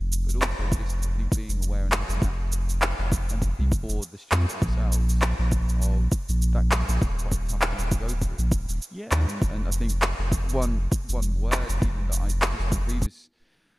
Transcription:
Already playing: sub bass F1
0.12 shaker
0.29 shaker
0.42 clap, shaker
0.59 sub bass F1
0.72 kick, shaker
0.89 shaker
1.03 shaker
1.32 kick, shaker
1.49 sub bass F1, shaker
1.62 shaker
1.92 clap, shaker
2.09 sub bass F1, shaker
2.22 sub bass F1, kick, shaker
2.52 shaker
2.69 shaker
2.82 clap, shaker
2.99 sub bass F1
3.12 kick, shaker
3.29 shaker
3.42 kick, shaker
3.59 sub bass C2
3.72 sub bass F1, kick, shaker
3.89 sub bass F1, shaker
4.02 shaker
4.32 sub bass F2, clap, shaker
4.49 shaker
4.62 sub bass A#1, kick, shaker
4.92 shaker
5.09 shaker
5.22 clap, shaker
5.39 sub bass A#1
5.52 kick, shaker
5.69 shaker
5.82 shaker
6.12 kick, shaker
6.29 sub bass A#1, shaker
6.42 shaker
6.72 clap, shaker
6.89 sub bass A#1, shaker
7.02 sub bass D#1, kick, shaker
7.19 shaker
7.32 kick, shaker
7.49 shaker
7.62 clap, shaker
7.79 sub bass D#1, shaker
7.92 kick, shaker
8.09 shaker
8.22 kick, shaker
8.38 sub bass A#1, shaker
8.52 sub bass D#1, kick, shaker
8.68 sub bass D#1, shaker
8.82 shaker
9.12 sub bass D#2, clap, shaker
9.29 shaker
9.42 sub bass F1, kick, shaker
9.72 shaker
9.89 shaker
10.02 clap, shaker
10.19 sub bass F1
10.32 kick, shaker
10.49 shaker
10.62 shaker
10.92 kick, shaker
11.09 sub bass F1, shaker
11.23 shaker
11.52 clap, shaker
11.69 sub bass F1, shaker
11.82 sub bass F1, kick, shaker
12.12 shaker
12.29 shaker
12.42 clap, shaker
12.59 sub bass F1
12.72 kick, shaker
12.89 shaker
13.02 kick, shaker

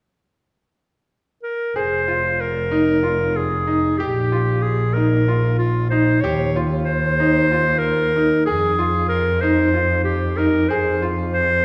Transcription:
1.43 clarinet A#4
1.76 double bass F1, grand piano G#4, clarinet C5
2.08 grand piano F4
2.41 clarinet A#4
2.71 grand piano D#4
3.03 grand piano F4
3.36 clarinet G#4
3.67 grand piano D#4
3.98 double bass A#1, clarinet G4, grand piano G4
4.32 grand piano F4
4.62 clarinet G#4
4.93 grand piano D#4, clarinet A#4
5.28 grand piano F4
5.58 clarinet F4
5.90 grand piano D#4, clarinet C5
6.21 double bass D#2, grand piano G4, clarinet C#5
6.56 grand piano F4
6.84 clarinet C5
7.20 grand piano D#4
7.52 grand piano F4
7.78 clarinet A#4
8.16 grand piano D#4
8.45 double bass F2, clarinet G#4, grand piano G#4
8.79 grand piano F4
9.09 clarinet A#4
9.41 grand piano D#4, clarinet C5
9.74 grand piano F4
10.04 clarinet G4
10.37 grand piano D#4, clarinet A#4
10.69 double bass F2, grand piano G#4, clarinet C5
11.02 grand piano F4
11.33 clarinet C5

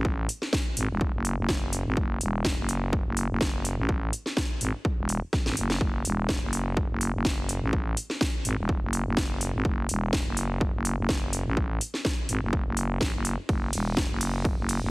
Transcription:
Already playing: fm bass A1
0.05 kick
0.29 open hi-hat
0.42 snare
0.53 kick, snare
0.77 fm bass G#1, open hi-hat
0.90 fm bass E1
1.01 kick
1.14 fm bass F#1
1.25 open hi-hat
1.38 fm bass F#1
1.49 kick, snare
1.73 open hi-hat
1.86 fm bass G#1
1.97 fm bass F#1, kick
2.21 fm bass E1, open hi-hat
2.45 kick, snare
2.58 fm bass F#1
2.69 open hi-hat
2.93 kick
3.06 fm bass F#1
3.17 open hi-hat
3.30 fm bass F#1
3.41 kick, snare
3.65 open hi-hat
3.78 fm bass A1
3.89 kick
4.13 open hi-hat
4.26 snare
4.37 kick, snare
4.61 fm bass G#1, open hi-hat
4.85 kick
4.98 fm bass E1
5.09 open hi-hat
5.33 kick, snare
5.46 fm bass G#1, snare
5.57 fm bass F#1, open hi-hat
5.70 snare
5.81 fm bass F#1, kick
6.05 fm bass E1, open hi-hat
6.29 kick, snare
6.42 fm bass F#1
6.53 open hi-hat
6.77 kick
6.90 fm bass F#1
7.01 open hi-hat
7.14 fm bass F#1
7.25 kick, snare
7.49 open hi-hat
7.62 fm bass A1
7.73 kick
7.97 open hi-hat
8.10 snare
8.21 kick, snare
8.45 fm bass G#1, open hi-hat
8.58 fm bass E1
8.69 kick
8.82 fm bass F#1
8.93 open hi-hat
9.06 fm bass F#1
9.17 kick, snare
9.41 open hi-hat
9.54 fm bass G#1
9.65 fm bass F#1, kick
9.89 fm bass E1, open hi-hat
10.13 kick, snare
10.26 fm bass F#1
10.37 open hi-hat
10.61 kick
10.74 fm bass F#1
10.85 open hi-hat
10.98 fm bass F#1
11.09 kick, snare
11.33 open hi-hat
11.46 fm bass A1
11.57 kick
11.81 open hi-hat
11.94 snare
12.05 kick, snare
12.29 fm bass G#1, open hi-hat
12.42 fm bass F#1
12.53 kick
12.66 fm bass F#1
12.77 open hi-hat
13.01 fm bass A1, kick, snare
13.14 fm bass F#1
13.25 open hi-hat
13.49 fm bass F#1, kick, ride
13.73 fm bass E1, open hi-hat, ride
13.97 kick, snare, ride
14.10 fm bass F#1
14.21 open hi-hat, ride
14.45 kick, ride
14.58 fm bass F#1
14.69 open hi-hat, ride
14.82 fm bass F#1

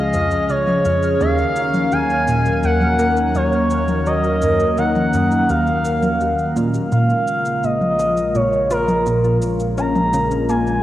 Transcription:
Already playing: synth drone C#2, analog synth pad C#3 F3 G#3 C#4 G#4, analog synth lead D#5, synth texture F6
0.13 synth arpeggio sound F2, cabasa
0.31 cabasa
0.49 synth arpeggio sound C#3, analog synth lead C#5, cabasa
0.67 high tom, cabasa
0.85 synth arpeggio sound F2, cabasa
1.03 cabasa
1.20 synth drone D#2, synth arpeggio sound D#2, analog synth pad D#3 F#3 A#3 A#4, analog synth lead F5, cabasa
1.38 cabasa
1.56 cabasa
1.74 high tom, cabasa
1.92 synth arpeggio sound D#2, analog synth lead G#5, cabasa
2.10 cabasa
2.28 synth arpeggio sound A#2, cabasa
2.45 cabasa
2.63 synth arpeggio sound D#2, analog synth lead F#5, cabasa
2.81 high tom, cabasa
2.99 synth arpeggio sound A#3, cabasa
3.17 cabasa
3.35 synth arpeggio sound D#2, analog synth lead C#5, cabasa
3.52 cabasa
3.70 cabasa
3.88 high tom, cabasa
4.06 synth arpeggio sound F#3, analog synth lead D#5, cabasa
4.24 cabasa
4.42 synth arpeggio sound F#2, cabasa
4.60 cabasa
4.77 synth arpeggio sound D#3, analog synth lead F#5, cabasa
4.95 high tom, cabasa
5.13 synth arpeggio sound F#2, cabasa
5.31 cabasa
5.49 synth arpeggio sound D#2, analog synth lead F5, cabasa
5.67 cabasa
5.85 cabasa
6.03 high tom, cabasa
6.20 synth arpeggio sound D#2, cabasa
6.39 cabasa
6.56 synth arpeggio sound A#2, cabasa
6.74 cabasa
6.92 synth drone A#1, synth arpeggio sound A#2, analog synth pad C#3 G#3 A#3 F4 A#4, analog synth lead F5, cabasa
7.10 cabasa
7.28 cabasa
7.45 cabasa
7.63 synth arpeggio sound A#2, analog synth lead D#5, cabasa
7.81 high tom, cabasa
7.99 synth arpeggio sound F3, cabasa
8.17 cabasa
8.35 synth arpeggio sound A#2, analog synth lead C#5, cabasa
8.53 cabasa
8.71 synth arpeggio sound F4, analog synth lead A#4, cabasa
8.88 high tom, cabasa
9.06 synth arpeggio sound A#2, cabasa
9.24 cabasa
9.42 cabasa
9.60 cabasa
9.78 synth arpeggio sound C#4, analog synth lead A#5, cabasa
9.96 high tom, cabasa
10.13 synth arpeggio sound C#3, cabasa
10.31 cabasa
10.48 synth arpeggio sound A#3, analog synth lead G#5, cabasa
10.67 cabasa

